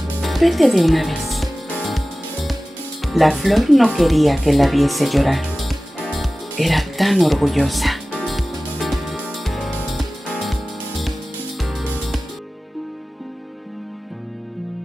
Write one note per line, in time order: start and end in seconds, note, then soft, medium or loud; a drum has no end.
0.00 0.58 D#2 medium
0.00 0.20 F3 medium
0.00 0.20 A#3 medium
0.00 0.20 D4 medium
0.00 0.20 D#4 medium
0.00 0.21 G4 medium
0.10 open hi-hat loud
0.22 0.32 F3 medium
0.22 0.32 A#3 medium
0.22 0.32 D4 medium
0.22 0.32 D#4 medium
0.22 0.33 G4 loud
0.22 closed hi-hat medium
0.22 tambourine medium
0.35 0.86 F3 medium
0.35 0.86 A#3 medium
0.35 0.86 D4 medium
0.35 0.86 D#4 medium
0.35 0.86 G4 loud
0.35 kick loud
0.35 snare loud
0.35 closed hi-hat medium
0.51 closed hi-hat soft
0.51 tambourine soft
0.63 open hi-hat loud
0.77 closed hi-hat medium
0.77 tambourine medium
0.88 1.25 G#1 loud
0.88 1.66 F3 medium
0.88 1.66 A#3 medium
0.88 1.66 C4 medium
0.88 1.67 D#4 medium
0.88 1.67 G#4 loud
0.88 kick loud
0.88 closed hi-hat medium
0.88 tambourine medium
1.03 closed hi-hat soft
1.03 tambourine soft
1.16 open hi-hat loud
1.30 1.40 F1 medium
1.30 closed hi-hat medium
1.30 tambourine medium
1.42 kick loud
1.42 snare loud
1.42 closed hi-hat medium
1.56 closed hi-hat soft
1.56 tambourine soft
1.69 3.00 F3 medium
1.69 3.00 A#3 medium
1.69 3.00 C4 medium
1.69 3.01 D#4 medium
1.69 3.01 G#4 medium
1.69 open hi-hat loud
1.84 1.93 G#2 medium
1.84 closed hi-hat medium
1.84 tambourine medium
1.96 kick loud
1.96 closed hi-hat medium
1.96 tambourine medium
2.11 closed hi-hat soft
2.11 tambourine soft
2.23 open hi-hat loud
2.37 2.47 D#2 medium
2.37 closed hi-hat medium
2.37 tambourine medium
2.50 kick loud
2.50 snare loud
2.50 closed hi-hat medium
2.65 closed hi-hat soft
2.65 tambourine soft
2.76 open hi-hat loud
2.92 closed hi-hat medium
2.92 tambourine medium
3.02 3.40 C2 loud
3.02 3.80 D#3 medium
3.02 3.80 A#3 medium
3.02 3.81 C4 medium
3.02 3.81 D4 medium
3.02 3.81 G4 medium
3.02 kick loud
3.02 closed hi-hat medium
3.02 tambourine soft
3.18 closed hi-hat soft
3.18 tambourine soft
3.30 open hi-hat loud
3.45 3.54 A#1 medium
3.45 closed hi-hat medium
3.45 tambourine medium
3.56 kick loud
3.56 snare loud
3.56 closed hi-hat medium
3.71 closed hi-hat soft
3.71 tambourine soft
3.82 4.48 D#3 medium
3.82 4.48 A#3 medium
3.82 4.49 C4 medium
3.82 4.49 D4 medium
3.82 4.49 G4 medium
3.82 open hi-hat loud
3.98 4.08 G1 medium
3.98 closed hi-hat medium
3.98 tambourine medium
4.10 kick loud
4.10 closed hi-hat medium
4.10 tambourine soft
4.25 4.86 C2 medium
4.25 snare soft
4.25 closed hi-hat soft
4.25 tambourine soft
4.37 kick medium
4.37 open hi-hat loud
4.52 closed hi-hat medium
4.52 tambourine medium
4.63 4.75 D#3 loud
4.63 4.75 A#3 medium
4.63 4.75 C4 medium
4.63 4.75 D4 medium
4.63 4.75 F4 loud
4.63 kick loud
4.63 snare loud
4.63 closed hi-hat medium
4.78 5.14 D#3 medium
4.78 5.14 A#3 medium
4.78 5.14 C4 medium
4.78 5.14 D4 medium
4.78 5.15 G4 medium
4.78 closed hi-hat soft
4.78 tambourine soft
4.91 open hi-hat loud
5.05 closed hi-hat medium
5.05 tambourine medium
5.16 5.54 D#2 loud
5.16 5.94 F3 medium
5.16 5.94 A#3 medium
5.16 5.95 D4 medium
5.16 5.95 D#4 medium
5.16 5.95 G4 loud
5.16 kick loud
5.16 closed hi-hat medium
5.32 closed hi-hat soft
5.32 tambourine soft
5.44 open hi-hat loud
5.59 5.68 A#1 medium
5.59 closed hi-hat medium
5.59 tambourine medium
5.70 kick loud
5.70 snare loud
5.70 closed hi-hat medium
5.86 closed hi-hat soft
5.86 tambourine soft
5.97 7.28 F3 medium
5.97 7.28 A#3 medium
5.97 7.29 D4 medium
5.97 7.29 D#4 medium
5.97 7.29 G4 medium
5.97 open hi-hat loud
6.12 6.22 D#1 medium
6.12 closed hi-hat medium
6.12 tambourine medium
6.24 kick loud
6.24 closed hi-hat medium
6.24 tambourine medium
6.39 closed hi-hat soft
6.39 tambourine soft
6.51 open hi-hat loud
6.66 6.76 A#1 medium
6.66 closed hi-hat medium
6.66 tambourine medium
6.78 kick loud
6.78 snare loud
6.78 closed hi-hat medium
6.78 tambourine medium
6.93 closed hi-hat soft
6.93 tambourine soft
7.05 open hi-hat loud
7.19 closed hi-hat medium
7.19 tambourine medium
7.31 7.68 D#2 loud
7.31 8.09 F3 medium
7.31 8.09 A#3 medium
7.31 8.09 D4 medium
7.31 8.09 D#4 medium
7.31 8.10 G4 medium
7.31 kick loud
7.31 closed hi-hat medium
7.46 closed hi-hat soft
7.46 tambourine soft
7.59 open hi-hat loud
7.73 7.83 A#1 medium
7.73 closed hi-hat medium
7.73 tambourine medium
7.85 kick loud
7.85 snare loud
7.85 closed hi-hat medium
7.85 tambourine medium
8.00 closed hi-hat soft
8.00 tambourine soft
8.11 8.77 F3 medium
8.11 8.77 A#3 medium
8.11 8.77 D4 medium
8.11 8.77 D#4 medium
8.11 8.78 G4 medium
8.11 open hi-hat loud
8.26 8.36 D#1 medium
8.26 closed hi-hat medium
8.26 tambourine medium
8.39 kick loud
8.39 closed hi-hat medium
8.53 9.15 D#2 medium
8.53 snare soft
8.53 closed hi-hat soft
8.53 tambourine soft
8.65 open hi-hat loud
8.80 8.89 F3 medium
8.80 8.89 A#3 medium
8.80 8.89 D4 medium
8.80 8.90 D#4 medium
8.80 8.90 G4 loud
8.80 closed hi-hat medium
8.80 tambourine medium
8.92 9.43 F3 medium
8.92 9.43 A#3 medium
8.92 9.43 D4 medium
8.92 9.43 D#4 medium
8.92 9.43 G4 loud
8.92 kick loud
8.92 snare loud
8.92 closed hi-hat medium
8.92 tambourine medium
9.07 closed hi-hat soft
9.07 tambourine soft
9.19 open hi-hat loud
9.34 closed hi-hat medium
9.34 tambourine medium
9.45 9.82 G#1 loud
9.45 10.23 F3 medium
9.45 10.23 A#3 medium
9.45 10.23 C4 medium
9.45 10.24 D#4 medium
9.45 10.24 G#4 loud
9.45 kick loud
9.45 closed hi-hat medium
9.45 tambourine medium
9.60 closed hi-hat soft
9.60 tambourine soft
9.73 open hi-hat loud
9.87 9.97 F1 medium
9.87 closed hi-hat medium
9.87 tambourine medium
9.99 kick loud
9.99 snare loud
9.99 closed hi-hat medium
9.99 tambourine medium
10.14 closed hi-hat soft
10.14 tambourine soft
10.25 11.57 F3 medium
10.25 11.57 A#3 medium
10.25 11.57 C4 medium
10.25 11.57 D#4 medium
10.25 11.58 G#4 medium
10.25 open hi-hat loud
10.41 10.50 G#2 medium
10.41 closed hi-hat medium
10.41 tambourine medium
10.52 kick loud
10.52 closed hi-hat medium
10.52 tambourine medium
10.68 closed hi-hat soft
10.68 tambourine soft
10.80 open hi-hat loud
10.94 11.04 D#2 medium
10.94 closed hi-hat medium
10.94 tambourine medium
11.07 kick loud
11.07 snare loud
11.07 closed hi-hat medium
11.07 tambourine medium
11.22 closed hi-hat soft
11.22 tambourine soft
11.34 open hi-hat loud
11.47 closed hi-hat medium
11.47 tambourine medium
11.59 11.97 C2 loud
11.59 12.37 D#3 medium
11.59 12.37 A#3 medium
11.59 12.38 C4 medium
11.59 12.38 D4 medium
11.59 12.38 G4 medium
11.59 kick loud
11.59 closed hi-hat medium
11.59 tambourine medium
11.75 closed hi-hat soft
11.75 tambourine soft
11.86 open hi-hat loud
12.01 12.11 A#1 medium
12.01 closed hi-hat medium
12.01 tambourine medium
12.13 kick loud
12.13 snare loud
12.13 closed hi-hat medium
12.13 tambourine medium
12.29 closed hi-hat soft
12.29 tambourine soft